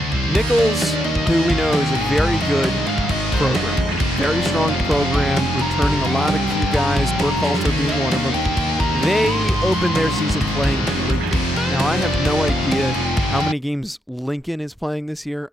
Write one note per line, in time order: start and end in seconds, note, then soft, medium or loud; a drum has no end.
0.00 0.10 D2 medium
0.00 0.11 D3 medium
0.00 0.11 A3 medium
0.00 0.11 D4 medium
0.12 0.34 C2 medium
0.12 0.34 C3 medium
0.12 0.34 G3 loud
0.12 0.34 C4 medium
0.12 floor tom medium
0.24 floor tom medium
0.35 0.54 D#2 medium
0.35 0.56 D#3 loud
0.35 0.57 A#3 medium
0.35 0.58 D#4 medium
0.35 kick loud
0.35 crash loud
0.35 crash medium
0.58 0.77 D#2 medium
0.58 0.79 D#3 medium
0.58 0.80 A#3 medium
0.58 0.81 D#4 medium
0.58 1.01 D5 medium
0.58 crash medium
0.80 1.00 D#2 medium
0.80 1.02 D#3 loud
0.80 1.03 A#3 loud
0.80 1.04 D#4 loud
0.80 snare loud
0.80 crash medium
1.03 1.23 D#2 medium
1.03 1.24 D#3 medium
1.03 1.25 A#3 medium
1.03 1.26 D#4 medium
1.03 1.26 D#5 medium
1.03 crash medium
1.15 kick medium
1.25 1.45 D#2 medium
1.25 1.49 D#3 loud
1.25 1.49 A#3 loud
1.25 1.50 D#4 medium
1.25 1.48 D#5 medium
1.25 kick loud
1.25 crash medium
1.49 1.68 D#2 loud
1.49 1.71 D#3 medium
1.49 1.72 A#3 medium
1.49 1.73 D#4 medium
1.49 1.72 F5 loud
1.49 kick medium
1.49 crash medium
1.72 1.91 D#2 medium
1.72 1.94 D#3 medium
1.72 1.94 A#3 medium
1.72 1.94 D#4 loud
1.72 1.95 G5 loud
1.72 snare loud
1.72 crash medium
1.85 snare soft
1.95 2.14 G#1 medium
1.95 2.16 G#2 loud
1.95 2.17 D#3 loud
1.95 2.19 G#3 loud
1.95 2.37 G#5 loud
1.95 crash medium
2.17 2.36 G#1 medium
2.17 2.40 G#2 medium
2.17 2.41 D#3 medium
2.17 2.42 G#3 loud
2.17 kick loud
2.17 crash medium
2.40 2.59 F2 medium
2.40 2.62 G#2 medium
2.40 2.63 D#3 medium
2.40 2.64 G#3 medium
2.40 2.87 D#5 loud
2.40 crash medium
2.63 2.82 C2 medium
2.63 2.85 G#2 medium
2.63 2.86 D#3 medium
2.63 2.87 G#3 loud
2.63 snare loud
2.63 crash medium
2.86 3.08 G#2 medium
2.86 3.05 G#2 medium
2.86 3.08 D#3 medium
2.86 3.09 G#3 medium
2.86 3.10 F5 medium
2.86 crash medium
2.98 kick medium
3.09 3.28 G#1 loud
3.09 3.30 G#2 loud
3.09 3.31 D#3 loud
3.09 3.32 G#3 loud
3.09 3.31 D#5 medium
3.09 kick loud
3.09 crash medium
3.31 3.51 C2 loud
3.31 3.53 G#2 medium
3.31 3.54 D#3 medium
3.31 3.54 G#3 medium
3.31 3.56 C5 medium
3.31 kick medium
3.31 crash medium
3.54 3.73 F1 loud
3.54 3.76 G#2 loud
3.54 3.77 D#3 loud
3.54 3.77 G#3 loud
3.54 3.87 D#5 medium
3.54 snare loud
3.54 crash medium
3.77 3.96 F2 medium
3.77 3.98 G#2 medium
3.77 3.99 D#3 loud
3.77 3.99 G#3 loud
3.77 kick medium
3.77 crash medium
3.99 4.19 F1 medium
3.99 4.22 F2 medium
3.99 4.22 C3 loud
3.99 4.23 F3 loud
3.99 kick loud
3.99 crash medium
4.23 4.42 F1 medium
4.23 4.44 F2 medium
4.23 4.45 C3 medium
4.23 4.46 F3 medium
4.23 4.65 D5 medium
4.23 crash medium
4.45 4.64 F1 medium
4.45 4.67 F2 medium
4.45 4.68 C3 loud
4.45 4.69 F3 loud
4.45 snare loud
4.45 crash medium
4.68 4.87 F1 medium
4.68 4.89 F2 medium
4.68 4.90 C3 medium
4.68 4.91 F3 medium
4.68 4.92 F5 loud
4.68 crash medium
4.80 kick medium
4.91 5.10 F1 medium
4.91 5.12 F2 medium
4.91 5.12 C3 loud
4.91 5.13 F3 loud
4.91 5.15 F5 medium
4.91 kick medium
4.91 crash medium
5.13 5.33 F1 medium
5.13 5.35 F2 medium
5.13 5.35 C3 medium
5.13 5.36 F3 medium
5.13 5.38 G5 loud
5.13 kick medium
5.13 crash medium
5.36 5.55 F1 medium
5.36 5.57 F2 loud
5.36 5.58 C3 medium
5.36 5.58 F3 loud
5.36 5.61 G#5 loud
5.36 snare loud
5.36 crash medium
5.49 snare soft
5.58 5.78 F1 medium
5.58 5.80 F2 loud
5.58 5.81 C3 loud
5.58 5.81 F3 loud
5.58 6.07 A#5 loud
5.58 crash medium
5.81 6.01 G1 medium
5.81 6.03 G2 medium
5.81 6.04 D3 medium
5.81 6.05 G3 loud
5.81 kick loud
5.81 crash medium
6.04 6.24 F2 medium
6.04 6.25 G2 medium
6.04 6.26 D3 medium
6.04 6.27 G3 loud
6.04 6.48 G5 loud
6.04 crash medium
6.27 6.47 C2 medium
6.27 6.48 G2 loud
6.27 6.49 D3 loud
6.27 6.50 G3 loud
6.27 snare loud
6.27 crash medium
6.50 6.72 G2 medium
6.50 6.70 G2 medium
6.50 6.73 D3 medium
6.50 6.73 G3 medium
6.50 6.73 G5 medium
6.50 crash soft
6.62 kick medium
6.73 6.92 G1 medium
6.73 6.95 G2 loud
6.73 6.96 D3 loud
6.73 6.97 G3 loud
6.73 6.98 A#5 loud
6.73 kick loud
6.73 crash medium
6.96 7.15 A#1 medium
6.96 7.18 G2 medium
6.96 7.18 D3 medium
6.96 7.19 G3 medium
6.96 7.21 G5 medium
6.96 kick medium
6.96 crash medium
7.19 7.39 F1 medium
7.19 7.40 G2 medium
7.19 7.41 D3 loud
7.19 7.42 G3 loud
7.19 7.52 A#5 medium
7.19 snare loud
7.19 crash medium
7.42 7.61 F2 medium
7.42 7.64 G2 medium
7.42 7.64 D3 medium
7.42 7.64 G3 loud
7.42 snare medium
7.54 snare medium
7.65 7.84 D#2 medium
7.65 7.87 D#3 loud
7.65 7.88 A#3 loud
7.65 7.89 D#4 medium
7.65 kick loud
7.65 crash loud
7.88 8.07 D#2 medium
7.88 8.10 D#3 medium
7.88 8.11 A#3 medium
7.88 8.12 D#4 medium
7.88 8.34 F5 medium
7.88 crash medium
8.11 8.30 D#2 medium
8.11 8.33 D#3 medium
8.11 8.34 A#3 loud
8.11 8.35 D#4 loud
8.11 snare loud
8.11 crash medium
8.33 8.53 D#2 medium
8.33 8.56 D#3 medium
8.33 8.57 A#3 medium
8.33 8.57 D#4 medium
8.33 8.77 G5 medium
8.33 crash medium
8.46 kick medium
8.57 8.76 D#2 medium
8.57 8.78 D#3 medium
8.57 8.79 A#3 loud
8.57 8.80 D#4 loud
8.57 kick loud
8.57 crash medium
8.79 8.99 D#2 medium
8.79 9.01 D#3 medium
8.79 9.01 A#3 medium
8.79 9.02 D#4 medium
8.79 9.24 A#5 loud
8.79 kick medium
8.79 crash medium
9.02 9.21 D#2 medium
9.02 9.24 D#3 loud
9.02 9.24 A#3 loud
9.02 9.25 D#4 loud
9.02 snare loud
9.02 crash medium
9.15 snare soft
9.24 9.45 G#1 medium
9.24 9.46 G#2 loud
9.24 9.47 D#3 loud
9.24 9.49 G#3 loud
9.24 10.59 C6 loud
9.24 crash medium
9.48 9.68 G#1 medium
9.48 9.70 G#2 medium
9.48 9.71 D#3 loud
9.48 9.72 G#3 loud
9.48 kick loud
9.48 crash medium
9.71 9.90 F2 medium
9.71 9.93 G#2 medium
9.71 9.93 D#3 medium
9.71 9.95 G#3 medium
9.71 crash medium
9.94 10.13 C2 medium
9.94 10.16 G#2 medium
9.94 10.17 D#3 loud
9.94 10.18 G#3 loud
9.94 snare loud
9.94 crash medium
10.17 10.36 G#2 medium
10.17 10.39 G#2 medium
10.17 10.39 D#3 medium
10.17 10.40 G#3 medium
10.17 crash medium
10.29 kick medium
10.40 10.60 G#1 loud
10.40 10.61 G#2 loud
10.40 10.62 D#3 loud
10.40 10.63 G#3 loud
10.40 kick loud
10.40 crash medium
10.63 10.83 C2 loud
10.63 10.84 G#2 medium
10.63 10.85 D#3 medium
10.63 10.85 G#3 loud
10.63 kick medium
10.63 crash medium
10.85 11.05 F1 loud
10.85 11.08 G#2 loud
10.85 11.08 D#3 loud
10.85 11.08 G#3 loud
10.85 snare loud
10.85 crash medium
11.09 11.35 F2 medium
11.09 11.31 G#2 loud
11.09 11.31 D#3 medium
11.09 11.31 G#3 loud
11.09 kick medium
11.09 crash medium
11.32 11.52 F1 medium
11.32 11.54 F2 medium
11.32 11.54 C3 loud
11.32 11.55 F3 medium
11.32 kick loud
11.32 crash medium
11.55 11.74 F1 medium
11.55 11.77 F2 medium
11.55 11.78 C3 loud
11.55 11.78 F3 loud
11.55 12.04 C5 medium
11.55 crash medium
11.78 11.98 F1 medium
11.78 12.00 F2 loud
11.78 12.01 C3 loud
11.78 12.02 F3 loud
11.78 snare loud
11.78 crash loud
12.02 12.21 F1 medium
12.02 12.23 F2 medium
12.02 12.24 C3 medium
12.02 12.25 F3 medium
12.02 12.25 D5 medium
12.02 crash medium
12.14 kick medium
12.25 12.44 F1 medium
12.25 12.47 F2 loud
12.25 12.48 C3 loud
12.25 12.48 F3 loud
12.25 12.49 D5 medium
12.25 kick loud
12.25 crash medium
12.48 12.67 F1 medium
12.48 12.69 F2 medium
12.48 12.70 C3 medium
12.48 12.71 F3 loud
12.48 12.73 F5 medium
12.48 kick medium
12.48 crash medium
12.70 12.90 F1 loud
12.70 12.93 F2 loud
12.70 12.94 C3 loud
12.70 12.94 F3 loud
12.70 13.17 G#5 loud
12.70 snare loud
12.70 crash medium
12.83 snare soft
12.94 13.13 F1 medium
12.94 13.15 F2 medium
12.94 13.16 C3 loud
12.94 13.16 F3 loud
12.94 crash medium
13.17 13.36 G1 medium
13.17 13.39 G2 medium
13.17 13.40 D3 loud
13.17 13.40 G3 loud
13.17 13.53 G5 loud
13.17 kick loud
13.17 crash medium
13.40 13.53 F2 medium
13.40 13.53 G2 medium
13.40 13.53 D3 medium
13.40 13.53 G3 medium
13.40 crash medium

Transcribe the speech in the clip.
Nicholls, who we know is a very good program, very strong program, returning a lot of key guys, Burkhalter being one of them. They opened their season playing Lincoln. Now, I have no idea how many games Lincoln is playing this year.